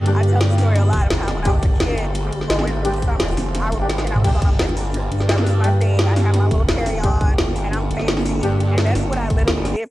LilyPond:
<<
  \new Staff \with { instrumentName = "Brass ensemble" } { \time 4/4 \key g \phrygian \tempo 4 = 172 <g d' g'>16 r2. r8. | <g d' g'>16 r2. r8. | <g d' g'>16 r2 r8 <g d' g'>16 r4 | <g d' g'>16 r2. r8. |
<g d' g'>16 r2. r8. | <g d' g'>16 r2. r8. | <g d' g'>16 r2. r8. | }
  \new Staff \with { instrumentName = "Synth drone" } { \time 4/4 \key g \phrygian << { g'1 | c''1~ | c''1 | g'1~ |
g'1 | d'1~ | d'1 | } \\ { <d bes>1~ | <d bes>1~ | <d bes>1 | <d bes>1~ |
<d bes>1~ | <d bes>1~ | <d bes>1 | } >> }
  \new Staff \with { instrumentName = "Wobble bass" } { \clef bass \time 4/4 \key g \phrygian g,2~ g,8 f,,8 g,,4 | g,,2~ g,,8 r8 aes,,4~ | aes,,4. f,,4 aes,,4. | g,,2~ g,,8 g,4.~ |
g,2~ g,8 f,,8 g,,4 | g,,2~ g,,8 g,,4. | g,4. g,,4. g,,4 | }
  \new DrumStaff \with { instrumentName = "Drums" } \drummode { \time 4/4 hh8 hh8 <hh sn>8 <hho sn>8 <hh sn>8 <hh bd>8 <hh sn>8 <hh sn>8 | <hh bd>8 <hh bd>8 <hh sn>8 hh8 hh8 hh16 sn16 <hh sn>16 sn16 <hh sn>8 | hh16 hh16 <hh bd>8 <hh sn>16 hh16 <hho sn>8 <hh sn>8 hh8 <hh sn>16 sn16 hh16 toml16 | <cymc hh bd>8 <hh bd>8 <hh sn>8 hho8 hh8 hh16 sn16 <hh sn>16 sn16 <hho sn>8 |
hh8 hh8 <hh sn>8 <hho sn>8 <hh sn>8 <hh bd>8 <hh sn>8 <hho sn>8 | <hh bd>8 <hh bd>8 <hh sn>8 hho8 hh8 hh16 sn16 <hh sn>16 sn16 <hho sn>8 | hh8 hh8 <hh sn>16 hh16 <hho sn>8 <hh sn>8 <hh bd>16 hh16 <hh sn>8 <hho sn>8 | }
>>